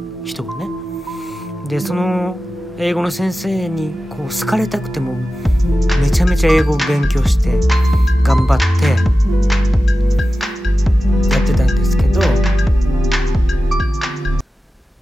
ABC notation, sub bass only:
X:1
M:4/4
L:1/16
Q:"Swing 16ths" 1/4=133
K:Flyd
V:1 name="Sub bass" clef=bass
z16 | z16 | z16 | F,,,8- F,,,2 z4 F,,,2- |
F,,,3 C,,6- C,, C,,2 F,,4 | G,,,8- G,,,2 z4 G,,,2- | G,,,3 F,,,8 G,, G,,,4 | D,,,8- D,,,2 z4 D,,,2 |]